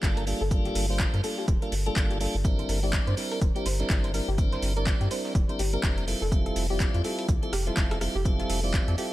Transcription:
Already playing: tonewheel organ G3 A#3 D4 F4 A4
0.03 analog synth bass G1, kick, snare, clap, closed hi-hat, shaker
0.17 synth arpeggio sound A#4, closed hi-hat
0.26 tonewheel organ G3 A#3 D4 F4 A4, open hi-hat, shaker
0.41 analog synth bass G1, synth arpeggio sound A4
0.51 tonewheel organ G3 A#3 D4 F4 A4, kick, closed hi-hat, shaker
0.65 synth arpeggio sound G4, snare, closed hi-hat
0.75 analog synth bass G1, synth arpeggio sound A#4, open hi-hat, shaker
0.89 tonewheel organ G3 A#3 D4 F4 C5
1.00 kick, snare, clap, closed hi-hat, shaker
1.14 analog synth bass G2, synth arpeggio sound A#4, snare, closed hi-hat
1.23 tonewheel organ G3 A#3 D4 F4 A4, synth arpeggio sound A4, open hi-hat, shaker
1.38 synth arpeggio sound G4, snare
1.48 analog synth bass D1, kick, closed hi-hat, shaker
1.62 tonewheel organ G3 A#3 D4 F4 A4, synth arpeggio sound A#4, closed hi-hat
1.72 analog synth bass G1, open hi-hat, shaker
1.86 tonewheel organ G3 A#3 D4 F4 A4, synth arpeggio sound A4, closed hi-hat
1.96 analog synth bass G1, kick, snare, clap, closed hi-hat, shaker
2.11 synth arpeggio sound G4, closed hi-hat
2.20 tonewheel organ G3 A#3 D4 F4 A4, synth arpeggio sound A#4, open hi-hat, shaker
2.35 analog synth bass G1
2.44 tonewheel organ G3 C4 D4 E4 A#4, kick, closed hi-hat, shaker
2.59 synth arpeggio sound C5, closed hi-hat
2.69 analog synth bass G1, synth arpeggio sound A#4, open hi-hat, shaker
2.83 tonewheel organ G3 C4 D4 E4 D5, synth arpeggio sound G4
2.93 kick, snare, clap, closed hi-hat, shaker
3.07 analog synth bass G2, synth arpeggio sound C5, snare, closed hi-hat
3.17 tonewheel organ G3 C4 D4 E4 A#4, open hi-hat, shaker
3.32 synth arpeggio sound A#4, closed hi-hat
3.42 analog synth bass D1, kick, closed hi-hat, shaker
3.55 tonewheel organ G3 C4 D4 E4 A#4, synth arpeggio sound G4, closed hi-hat
3.66 analog synth bass G1, synth arpeggio sound C5, open hi-hat, shaker
3.79 tonewheel organ G3 C4 D4 E4 A#4, snare, closed hi-hat
3.90 analog synth bass G1, kick, snare, clap, closed hi-hat, shaker
4.04 synth arpeggio sound C5, closed hi-hat
4.14 tonewheel organ G3 C4 D4 E4 A#4, synth arpeggio sound A#4, open hi-hat, shaker
4.28 analog synth bass G1, synth arpeggio sound G4
4.38 tonewheel organ G3 C4 D4 E4 A#4, kick, closed hi-hat, shaker
4.52 synth arpeggio sound C5, snare, closed hi-hat
4.62 analog synth bass G1, open hi-hat, shaker
4.76 tonewheel organ G3 C4 D4 E4 D5, synth arpeggio sound A#4, closed hi-hat
4.87 kick, snare, clap, closed hi-hat, shaker
5.01 analog synth bass G2, synth arpeggio sound G4, snare, closed hi-hat
5.10 tonewheel organ G3 C4 D4 E4 A#4, synth arpeggio sound C5, open hi-hat, shaker
5.25 snare
5.35 analog synth bass D1, kick, closed hi-hat, shaker
5.49 tonewheel organ G3 C4 D4 E4 A#4, synth arpeggio sound C5, closed hi-hat
5.59 analog synth bass G1, synth arpeggio sound G4, open hi-hat, shaker
5.73 tonewheel organ G3 C4 D4 E4 A#4, synth arpeggio sound A#4, closed hi-hat
5.83 analog synth bass F1, kick, snare, clap, closed hi-hat, shaker
5.98 synth arpeggio sound A#4, closed hi-hat
6.07 tonewheel organ G3 C4 E4 F4 A4, open hi-hat, shaker
6.22 analog synth bass F1, synth arpeggio sound A4
6.31 tonewheel organ G3 C4 E4 F4 A4, kick, closed hi-hat, shaker
6.46 synth arpeggio sound A4, closed hi-hat
6.56 analog synth bass F1, open hi-hat, shaker
6.70 tonewheel organ G3 C4 E4 F4 D5, synth arpeggio sound G4
6.80 kick, snare, clap, closed hi-hat, shaker
6.94 analog synth bass F2, synth arpeggio sound F4, snare, closed hi-hat
7.04 tonewheel organ G3 C4 E4 F4 A4, synth arpeggio sound A4, open hi-hat, shaker
7.19 closed hi-hat
7.29 analog synth bass C2, kick, closed hi-hat, shaker
7.42 tonewheel organ G3 C4 E4 F4 A4, synth arpeggio sound A4, closed hi-hat
7.53 analog synth bass F1, synth arpeggio sound G4, cross-stick, open hi-hat, shaker
7.66 tonewheel organ G3 C4 E4 F4 A4, synth arpeggio sound F4, snare, closed hi-hat
7.77 analog synth bass F1, kick, snare, clap, closed hi-hat, shaker
7.91 synth arpeggio sound A4, cross-stick, closed hi-hat
8.01 tonewheel organ G3 C4 E4 F4 A4, cross-stick, open hi-hat, shaker
8.15 analog synth bass F1, synth arpeggio sound G4
8.25 tonewheel organ G3 C4 E4 F4 A4, kick, closed hi-hat, shaker
8.40 synth arpeggio sound F4, snare, closed hi-hat
8.50 analog synth bass F1, synth arpeggio sound A4, open hi-hat, shaker
8.63 tonewheel organ G3 C4 E4 F4 D5
8.74 kick, snare, clap, closed hi-hat, shaker
8.88 analog synth bass F2, synth arpeggio sound A4, snare, closed hi-hat
8.97 tonewheel organ G3 C4 E4 F4 A4, synth arpeggio sound G4, open hi-hat, shaker

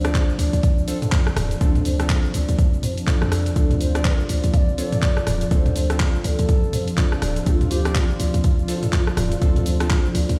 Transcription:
Already playing: 808-style bass D2, analog synth pad C3 F3 D4
0.04 synth stab C4 D4 F4 D5, cross-stick, closed hi-hat, cabasa
0.14 marimba F4, kick, clap, closed hi-hat, cabasa
0.30 cabasa
0.39 808-style bass D2, marimba D5, open hi-hat, cabasa
0.53 808-style bass D2, closed hi-hat, cabasa
0.63 marimba C4, kick, closed hi-hat, cabasa
0.78 cabasa
0.88 synth stab C4 D4 F4 A4, marimba C5, open hi-hat, cabasa
1.02 closed hi-hat, mid tom, cabasa
1.12 marimba F4, kick, clap, closed hi-hat, cabasa
1.27 cross-stick, cabasa
1.36 808-style bass D1, marimba D5, cross-stick, mid tom, open hi-hat, cabasa
1.51 closed hi-hat, cabasa
1.61 808-style bass D2, synth stab C4 D4 F4 A4, marimba D4, kick, closed hi-hat, cabasa
1.75 closed hi-hat, mid tom, cabasa
1.85 marimba C5, open hi-hat, cabasa
2.00 synth stab C4 D4 F4 A4, cross-stick, closed hi-hat, cabasa
2.10 marimba F4, kick, clap, closed hi-hat, cabasa
2.25 cabasa
2.34 808-style bass D2, marimba D5, open hi-hat, cabasa
2.49 808-style bass D2, closed hi-hat, cabasa
2.59 marimba C4, kick, closed hi-hat, cabasa
2.74 cabasa
2.83 marimba C5, mid tom, open hi-hat, cabasa
2.98 closed hi-hat, cabasa
3.07 synth stab C4 D4 F4 A4, marimba F4, kick, clap, closed hi-hat, cabasa
3.22 808-style bass F2, cross-stick, cabasa
3.32 marimba D5, cross-stick, open hi-hat, cabasa
3.46 closed hi-hat, cabasa
3.56 808-style bass D2, synth stab C4 D4 F4 A4, marimba D4, analog synth pad F4, bansuri A4, kick, closed hi-hat, cabasa
3.71 closed hi-hat, mid tom, cabasa
3.80 bansuri C5, marimba C5, open hi-hat, cabasa
3.95 synth stab C4 D4 F4 D5, cross-stick, closed hi-hat, cabasa
4.05 kick, clap, closed hi-hat, cabasa
4.20 cabasa
4.29 808-style bass D2, marimba D5, open hi-hat, cabasa
4.44 808-style bass D2, closed hi-hat, cabasa
4.53 marimba C4, bansuri F5, kick, closed hi-hat, cabasa
4.57 bansuri D5
4.69 cabasa
4.78 synth stab C4 D4 F4 A4, marimba C5, bansuri D5, open hi-hat, cabasa
4.92 closed hi-hat, mid tom, cabasa
5.02 marimba F4, kick, clap, closed hi-hat, cabasa
5.17 cross-stick, cabasa
5.27 808-style bass D1, marimba D5, cross-stick, mid tom, open hi-hat, cabasa
5.41 closed hi-hat, cabasa
5.51 808-style bass D2, synth stab C4 D4 F4 A4, marimba D4, bansuri D5, kick, closed hi-hat, cabasa
5.56 bansuri C5
5.66 closed hi-hat, mid tom, cabasa
5.75 marimba C5, open hi-hat, cabasa
5.90 synth stab C4 D4 F4 A4, cross-stick, closed hi-hat, cabasa
6.00 marimba F4, kick, clap, closed hi-hat, cabasa
6.15 cabasa
6.24 808-style bass D2, bansuri A4 C5, marimba D5, open hi-hat, cabasa
6.39 808-style bass D2, closed hi-hat, cabasa
6.49 marimba C4, kick, closed hi-hat, cabasa
6.64 cabasa
6.73 marimba C5, mid tom, open hi-hat, cabasa
6.88 closed hi-hat, cabasa
6.97 synth stab C4 D4 F4 A4, marimba F4, kick, clap, closed hi-hat, cabasa
7.12 cross-stick, cabasa
7.22 808-style bass D1, marimba D5, cross-stick, open hi-hat, cabasa
7.36 closed hi-hat, cabasa
7.46 808-style bass D2, synth stab C4 D4 F4 A4, marimba D4, bansuri G4, kick, closed hi-hat, cabasa
7.51 bansuri F4
7.61 closed hi-hat, mid tom, cabasa
7.71 bansuri G4, marimba C5, open hi-hat, cabasa
7.85 synth stab C4 D4 F4 D5, cross-stick, closed hi-hat, cabasa
7.95 marimba F4, bansuri F4 G4, kick, clap, closed hi-hat, cabasa
8.10 cabasa
8.19 808-style bass D2, bansuri G4, marimba D5, open hi-hat, cabasa
8.24 bansuri F4
8.34 808-style bass D2, closed hi-hat, cabasa
8.44 marimba C4, kick, closed hi-hat, cabasa
8.59 cabasa
8.68 synth stab C4 D4 F4 A4, marimba C5, open hi-hat, cabasa
8.83 closed hi-hat, mid tom, cabasa
8.93 marimba F4, kick, clap, closed hi-hat, cabasa
9.07 cross-stick, cabasa
9.17 808-style bass D1, marimba D5, cross-stick, mid tom, open hi-hat, cabasa
9.32 closed hi-hat, cabasa
9.41 808-style bass D2, synth stab C4 D4 F4 A4, marimba D4, kick, closed hi-hat, cabasa
9.56 closed hi-hat, mid tom, cabasa
9.66 marimba C5, open hi-hat, cabasa
9.80 synth stab C4 D4 F4 A4, cross-stick, closed hi-hat, cabasa
9.90 marimba F4, kick, clap, closed hi-hat, cabasa
10.05 cabasa
10.15 808-style bass D2, marimba D5, open hi-hat, cabasa
10.29 808-style bass D2, closed hi-hat, cabasa

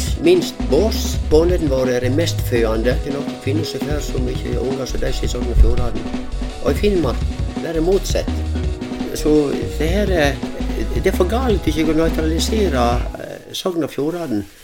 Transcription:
Already playing: analog synth pad G#3 B3 C#4 E4
0.07 sub bass C#2, kick, open hi-hat
0.15 closed hi-hat
0.24 snare, open hi-hat
0.34 snare
0.42 snare, open hi-hat
0.60 sub bass G#1, snare, open hi-hat
0.70 snare, open hi-hat
0.77 sub bass C#2, snare, open hi-hat
0.87 snare, open hi-hat
0.95 snare, open hi-hat
1.05 snare, open hi-hat
1.13 kick, open hi-hat
1.23 snare
1.31 kick, open hi-hat
1.41 sub bass B1, snare
1.49 sub bass G#1, analog synth pad D#4 F#4, kick, open hi-hat
1.59 snare
1.67 kick, open hi-hat
1.77 snare
1.84 snare, open hi-hat
2.03 sub bass G#2, open hi-hat
2.12 closed hi-hat
2.21 open hi-hat
2.39 kick, open hi-hat
2.56 sub bass G#1, marimba G#4, snare, open hi-hat
2.66 snare
2.74 sub bass G#1, open hi-hat
2.83 marimba B4, snare
2.91 sub bass G#1, kick, open hi-hat
3.01 closed hi-hat
3.10 snare, open hi-hat
3.19 snare
3.27 snare, open hi-hat
3.46 sub bass G#2, open hi-hat
3.55 marimba G#4, snare
3.63 marimba G#4, open hi-hat
3.80 marimba F#4, snare, open hi-hat
3.90 sub bass D#1, marimba F#4, kick
3.99 open hi-hat
4.08 snare
4.17 marimba D#4, kick, open hi-hat
4.27 marimba D#4, snare
4.35 sub bass B1, analog synth pad A3 D4, kick, open hi-hat
4.45 snare
4.52 kick, open hi-hat
4.63 snare
4.71 snare, open hi-hat
4.89 sub bass F#1, open hi-hat
4.98 closed hi-hat
5.07 open hi-hat
5.24 kick, open hi-hat
5.33 snare
5.42 sub bass B1, snare, open hi-hat
5.60 sub bass B1, open hi-hat
5.70 closed hi-hat
5.77 sub bass B1, kick, open hi-hat
5.87 closed hi-hat
5.95 snare, open hi-hat
6.05 snare
6.13 snare, open hi-hat
6.31 sub bass F#1, open hi-hat
6.41 snare
6.49 open hi-hat
6.67 sub bass D2, snare, open hi-hat
6.76 kick
6.85 sub bass F#1, open hi-hat
6.95 snare
7.03 sub bass A1, kick, open hi-hat
7.12 snare
7.21 sub bass D#2, analog synth pad A#3 C#4 D#4, kick, open hi-hat
7.30 snare
7.39 kick, open hi-hat
7.48 snare
7.56 snare, open hi-hat
7.74 sub bass D#1, open hi-hat
7.84 closed hi-hat
7.92 open hi-hat
8.10 kick, open hi-hat
8.28 sub bass D#2, marimba D#4, snare, open hi-hat
8.37 snare
8.46 sub bass D#2, open hi-hat
8.55 marimba F#4, snare
8.64 sub bass D#2, kick, open hi-hat
8.73 closed hi-hat
8.81 snare, open hi-hat
8.91 snare
8.99 snare, open hi-hat
9.17 sub bass D#1, marimba A#4, open hi-hat
9.27 snare
9.35 open hi-hat
9.52 marimba A#4, snare, open hi-hat
9.62 sub bass A#1, kick
9.71 open hi-hat
9.80 snare
9.88 kick, open hi-hat
9.98 marimba F#4, snare
10.06 sub bass C#2, analog synth pad B3 E4 G#4, kick, open hi-hat
10.15 snare
10.24 kick, open hi-hat
10.33 snare
10.42 snare, open hi-hat
10.60 sub bass G#1, snare, open hi-hat
10.69 snare, open hi-hat
10.77 open hi-hat
10.95 kick, open hi-hat
11.13 sub bass C#2, snare, open hi-hat
11.23 snare
11.31 sub bass C#2, open hi-hat
11.41 snare
11.49 sub bass C#2, kick, open hi-hat
11.59 closed hi-hat
11.67 kick, open hi-hat
11.77 snare
11.84 snare, open hi-hat
12.02 sub bass G#1, open hi-hat
12.07 snare, open hi-hat
12.12 snare, open hi-hat
12.17 snare, open hi-hat
12.21 sub bass C#2
12.38 snare, open hi-hat
12.48 snare, open hi-hat
12.57 snare, open hi-hat
12.66 snare, open hi-hat
12.74 snare, open hi-hat
12.83 sub bass B1, snare, open hi-hat
12.92 sub bass G#1, analog synth pad B3 D#4 F#4 G#4, kick, crash

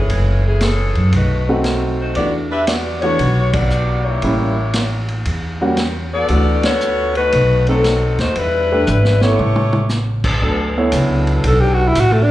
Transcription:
Already playing: saxophone section E3 A3 C#4 G#4
0.10 upright bass F#1, ride
0.47 saxophone section E3 A3 C#4 G#4
0.61 saxophone section E3 C#4 G#4 A4, snare, hi-hat pedal, ride
0.95 upright bass F#2, ride
1.12 upright bass B1, saxophone section D#4 F#4 B4, ride
1.17 saxophone section A3
1.49 grand piano A3 C4 D#4 F#4
1.64 snare, hi-hat pedal, ride
2.01 saxophone section A3 D#4 F#4 C5
2.15 upright bass E2, grand piano E3 A3 D4 F#4, saxophone section B3 F#4 G4 D5, ride
2.50 saxophone section D4 G4 B4 E5
2.67 saxophone section B3 F#4 G4 D5, snare, hi-hat pedal, ride
3.02 grand piano E3 A3 D4 F#4, saxophone section B3 F#4 G4 C#5, ride
3.19 upright bass B1, ride
3.52 saxophone section B3 F#4 G4 D5, kick, ride
3.70 hi-hat pedal
4.04 saxophone section A#3 E4 G4 C#5
4.22 upright bass A1, grand piano G3 A#3 C#4 E4, ride
4.73 snare, hi-hat pedal, ride
5.08 ride
5.25 upright bass E2, ride
5.61 grand piano G3 A#3 C#4 F#4
5.77 snare, hi-hat pedal, ride
6.14 saxophone section B3 F#4 A4 D5
6.28 upright bass D2, grand piano E3 A3 D4 F#4, ride
6.63 saxophone section B3 F#4 A4 C#5, snare, ride
6.81 hi-hat pedal
7.15 saxophone section A3 D#4 F#4 B4, ride
7.32 upright bass B1, ride
7.67 saxophone section F#3 C4 D#4 A4, grand piano A3 C4 D#4 A4, ride
7.84 snare, hi-hat pedal, ride
8.18 upright bass D#2, saxophone section A3 D#4 F#4 C5, snare, ride
8.36 upright bass E2, saxophone section G3 D4 E4 B4, ride
8.72 grand piano A3 D4 G4 B4
8.87 upright bass G#1, hi-hat pedal, high tom
9.05 snare
9.21 saxophone section A3 E4 G4 C#5, grand piano B3 E4 A4 C#5, snare
9.39 upright bass A1, mid tom
9.56 mid tom
9.73 mid tom
9.89 snare, hi-hat pedal
10.24 kick, crash
10.41 upright bass D2, trombone section F#3 B3 D4 A4
10.77 grand piano B3 E4 A4 C#5
10.92 upright bass C#2, hi-hat pedal, ride
11.27 ride
11.44 upright bass B1, alto saxophone A4, ride
11.61 alto saxophone G4
11.74 alto saxophone F#4
11.88 alto saxophone E4
11.95 upright bass A1, hi-hat pedal, ride
12.00 alto saxophone F#4
12.13 alto saxophone A3
12.23 alto saxophone D4

